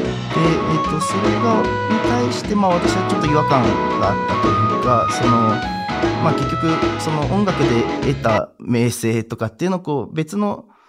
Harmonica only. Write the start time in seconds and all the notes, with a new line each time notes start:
0.35 C#5
0.50 G#4
0.61 C#5
0.74 C#5
0.89 G#4
1.01 C#5
1.12 C#5
1.26 G#4
1.40 C#5
1.54 B4
2.88 F#4
3.14 G#4
3.28 B4
3.55 G#4
3.69 B4
3.94 C#5
4.07 B4
4.35 C#5
4.48 D#5
4.74 C#5
4.87 D#5
5.13 F#5
5.26 D#5
5.53 F#5
5.66 G#5
5.93 F#5
6.06 G#5
6.32 E5
8.32 B5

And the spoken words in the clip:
で、えっと、それが、に対してまあ私はちょっと違和感があったというか、その、まあ結局、その音楽で得た名声とかっていうのをこう別の、